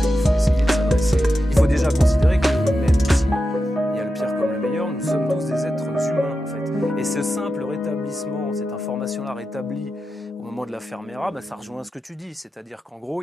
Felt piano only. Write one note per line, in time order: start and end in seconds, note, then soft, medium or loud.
0.04 0.21 B4 medium
0.25 0.66 D#5 medium
0.69 0.87 D#5 medium
0.91 1.09 B4 medium
1.13 1.30 A#4 medium
1.57 1.74 C#5 medium
1.78 1.96 B4 medium
2.01 2.42 D#5 medium
2.44 2.62 D#5 medium
2.66 3.28 C#5 medium
3.32 3.50 G#5 medium
3.54 3.71 B4 medium
3.76 4.17 D#5 medium
4.20 4.37 D#5 medium
4.41 4.59 C#5 medium
4.63 4.81 B4 medium
5.07 5.25 D#5 medium
5.29 5.47 C#5 medium
5.51 5.92 D#5 medium
5.95 6.12 D#5 medium
6.17 6.78 C#5 medium
6.82 8.10 B4 medium